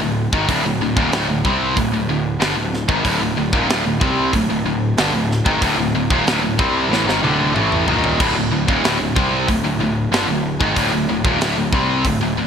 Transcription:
0.01 picked electric bass D1, distorted electric guitar D2 A2
0.33 picked electric bass G#1, distorted electric guitar G#2 D#3, kick
0.48 picked electric bass D1, distorted electric guitar D2 A2, kick, open hi-hat
0.64 picked electric bass D1, distorted electric guitar D2 A2
0.81 picked electric bass D1, distorted electric guitar D2 A2
0.97 picked electric bass D#1, distorted electric guitar D#2 A#2, kick
1.12 picked electric bass D1, distorted electric guitar D2 A2, snare, open hi-hat
1.29 picked electric bass D1, distorted electric guitar D2 A2
1.45 picked electric bass C2, distorted electric guitar C3 G3 C4, kick
1.77 picked electric bass D1, distorted electric guitar D2 A2, kick, open hi-hat
1.92 picked electric bass D1, distorted electric guitar D2 A2
2.08 picked electric bass D1, distorted electric guitar D2 A2
2.40 picked electric bass G1, distorted electric guitar G2 D3, snare, open hi-hat
2.56 picked electric bass D1, distorted electric guitar D2 A2
2.74 snare
2.89 picked electric bass G#1, distorted electric guitar G#2 D#3, kick
3.04 picked electric bass D1, distorted electric guitar D2 A2, kick, open hi-hat
3.21 picked electric bass D1, distorted electric guitar D2 A2
3.36 picked electric bass D1, distorted electric guitar D2 A2
3.53 picked electric bass D#1, distorted electric guitar D#2 A#2, kick
3.69 picked electric bass D1, distorted electric guitar D2 A2, snare, open hi-hat
3.85 picked electric bass D1, distorted electric guitar D2 A2
4.01 picked electric bass C2, distorted electric guitar C3 G3 C4, kick
4.33 picked electric bass D1, distorted electric guitar D2 A2, kick, open hi-hat
4.49 picked electric bass D1, distorted electric guitar D2 A2
4.66 picked electric bass D1, distorted electric guitar D2 A2
4.98 picked electric bass G1, distorted electric guitar G2 D3, snare, open hi-hat
5.14 picked electric bass D1, distorted electric guitar D2 A2
5.32 snare
5.45 picked electric bass G#1, distorted electric guitar G#2 D#3, kick
5.62 picked electric bass D1, distorted electric guitar D2 A2, kick, open hi-hat
5.78 picked electric bass D1, distorted electric guitar D2 A2
5.94 picked electric bass D1, distorted electric guitar D2 A2
6.10 picked electric bass D#1, distorted electric guitar D#2 A#2, kick
6.26 picked electric bass D1, distorted electric guitar D2 A2, snare, open hi-hat
6.41 picked electric bass D1, distorted electric guitar D2 A2
6.59 picked electric bass C2, distorted electric guitar C3 G3 C4, kick
6.89 picked electric bass A1, distorted electric guitar A2 E3, snare
7.05 picked electric bass G#1, distorted electric guitar G#2 D#3
7.09 snare
7.22 picked electric bass D1, distorted electric guitar D2 A2 D3, high tom
7.41 high tom
7.54 picked electric bass A1, distorted electric guitar A2 E3 A3, mid tom
7.72 mid tom
7.86 picked electric bass D#1, distorted electric guitar D#2 A#2 D#3, floor tom
8.04 floor tom
8.20 picked electric bass D1, distorted electric guitar D2 A2, kick, crash
8.36 picked electric bass D1, distorted electric guitar D2 A2
8.51 picked electric bass D1, distorted electric guitar D2 A2
8.67 picked electric bass D#1, distorted electric guitar D#2 A#2, kick
8.82 picked electric bass D1, distorted electric guitar D2 A2, snare, open hi-hat
8.99 picked electric bass D1, distorted electric guitar D2 A2
9.15 picked electric bass C2, distorted electric guitar C3 G3 C4, kick
9.48 picked electric bass D1, distorted electric guitar D2 A2, kick, open hi-hat
9.64 picked electric bass D1, distorted electric guitar D2 A2
9.80 picked electric bass D1, distorted electric guitar D2 A2
10.11 picked electric bass G1, distorted electric guitar G2 D3, snare, open hi-hat
10.28 picked electric bass D1, distorted electric guitar D2 A2
10.60 picked electric bass G#1, distorted electric guitar G#2 D#3, kick
10.76 picked electric bass D1, distorted electric guitar D2 A2, kick, open hi-hat
10.92 picked electric bass D1, distorted electric guitar D2 A2
11.09 picked electric bass D1, distorted electric guitar D2 A2
11.24 picked electric bass D#1, distorted electric guitar D#2 A#2, kick
11.40 picked electric bass D1, distorted electric guitar D2 A2, snare, open hi-hat
11.56 picked electric bass D1, distorted electric guitar D2 A2
11.72 picked electric bass C2, distorted electric guitar C3 G3 C4, kick
12.05 picked electric bass D1, distorted electric guitar D2 A2, kick, open hi-hat
12.20 picked electric bass D1, distorted electric guitar D2 A2
12.36 picked electric bass D1, distorted electric guitar D2 A2

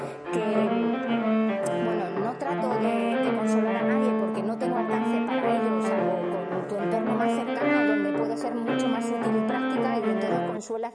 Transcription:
0.00 hurdy-gurdy D3, frame drum
0.26 lute F3, viola da gamba F3, pan flute F4, frame drum
0.40 lute A3, viola da gamba A3, pan flute A4
0.52 lute A3, viola da gamba A3, pan flute A4, frame drum
0.62 pan flute G4
0.67 lute A#3, viola da gamba A#3, pan flute A4
0.83 frame drum
0.93 viola da gamba C4, lute C4
0.99 pan flute C5
1.07 viola da gamba A#3, lute A#3, pan flute A#4, frame drum
1.22 viola da gamba A3, lute A3, pan flute A4
1.48 viola da gamba G3, lute G3, pan flute G4
1.63 lute F3, viola da gamba F3, pan flute F4, frame drum
1.90 frame drum
2.05 pan flute G4
2.16 frame drum
2.43 lute F3, viola da gamba F3, pan flute F4, frame drum
2.58 lute A3, viola da gamba A3
2.71 lute A3, viola da gamba A3, pan flute A4, frame drum
2.83 lute A#3, viola da gamba A#3, pan flute A#4
2.98 frame drum
3.10 lute C4, pan flute C5
3.15 viola da gamba C4
3.25 lute A#3, pan flute A#4, frame drum
3.29 viola da gamba A#3
3.38 viola da gamba A3, pan flute A4
3.66 lute G3, viola da gamba G3
3.79 lute A3, viola da gamba A3, pan flute A4, frame drum
4.07 frame drum
4.34 hurdy-gurdy D3, frame drum
4.60 viola da gamba F3, lute F3, pan flute F4
4.74 viola da gamba A3, lute A3
4.86 viola da gamba A3, lute A3, pan flute A4, frame drum
5.02 viola da gamba A#3, pan flute A#4
5.15 frame drum
5.29 viola da gamba C4, lute C4, pan flute C5
5.42 lute A#3, viola da gamba A#3, pan flute A#4, frame drum
5.55 lute A3, viola da gamba A3, pan flute A4
5.70 frame drum
5.83 lute G3, viola da gamba G3
5.97 lute F3, viola da gamba F3, pan flute F4, frame drum
6.24 frame drum
6.37 pan flute G4
6.52 frame drum
6.78 lute F3, viola da gamba F3, pan flute F4, frame drum
6.92 lute A3, viola da gamba A3
7.06 viola da gamba A3, lute A3, pan flute A4, frame drum
7.19 lute A#3, viola da gamba A#3, pan flute A#4
7.33 frame drum
7.47 viola da gamba C4, pan flute C5
7.60 lute D4, viola da gamba D4, pan flute D5, frame drum
7.88 frame drum
8.14 frame drum
8.41 frame drum
8.67 hurdy-gurdy D3, viola da gamba C4, lute C4, pan flute C5, frame drum
8.95 viola da gamba A#3, lute A#3, pan flute A#4
9.16 pan flute A#4
9.21 viola da gamba A3, lute A3, pan flute A4, frame drum
9.49 viola da gamba C4, lute C4, pan flute C5, frame drum
9.75 viola da gamba A#3, lute A#3, pan flute A#4, frame drum
10.02 viola da gamba A3, lute A3, pan flute A4
10.15 viola da gamba G3, pan flute G4
10.28 viola da gamba F3, lute F3, pan flute F4, frame drum

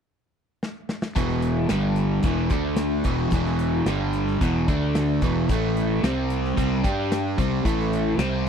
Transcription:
0.63 snare
0.89 snare
1.02 snare
1.15 fingered electric bass E1, overdriven electric guitar E2 B2 E3, kick, closed hi-hat
1.28 snare
1.42 closed hi-hat
1.69 fingered electric bass G1, overdriven electric guitar G2 D3 G3, snare, closed hi-hat
1.96 closed hi-hat
2.23 fingered electric bass E1, overdriven electric guitar E2 B2 E3, kick, closed hi-hat
2.50 fingered electric bass D2, overdriven electric guitar D3 A3 D4, kick, closed hi-hat
2.76 snare, closed hi-hat
3.04 fingered electric bass E1, overdriven electric guitar E2 B2 E3, kick, closed hi-hat
3.31 fingered electric bass E1, overdriven electric guitar E2 B2 E3, kick, closed hi-hat
3.45 snare
3.59 closed hi-hat
3.86 fingered electric bass G1, overdriven electric guitar G2 D3 G3, snare, closed hi-hat
4.13 closed hi-hat
4.27 snare
4.41 fingered electric bass E1, overdriven electric guitar E2 B2 E3, kick, closed hi-hat
4.68 fingered electric bass D2, overdriven electric guitar D3 A3 D4, kick, closed hi-hat
4.95 snare, closed hi-hat
5.22 fingered electric bass E1, overdriven electric guitar E2 B2 E3, kick, closed hi-hat
5.49 fingered electric bass A1, overdriven electric guitar A2 E3 A3, kick, closed hi-hat
5.77 closed hi-hat
6.03 fingered electric bass C2, overdriven electric guitar C3 G3 C4, snare, closed hi-hat
6.30 closed hi-hat
6.44 snare
6.57 fingered electric bass C2, overdriven electric guitar C3 G3 C4, kick, closed hi-hat
6.84 fingered electric bass G2, overdriven electric guitar G3 D4 G4, kick, closed hi-hat
7.12 snare, closed hi-hat
7.37 fingered electric bass C2, overdriven electric guitar C3 G3 C4, kick, closed hi-hat
7.65 fingered electric bass A1, overdriven electric guitar A2 E3 A3, kick, closed hi-hat
7.80 snare
7.93 closed hi-hat
8.18 fingered electric bass C2, overdriven electric guitar C3 G3 C4, snare, closed hi-hat

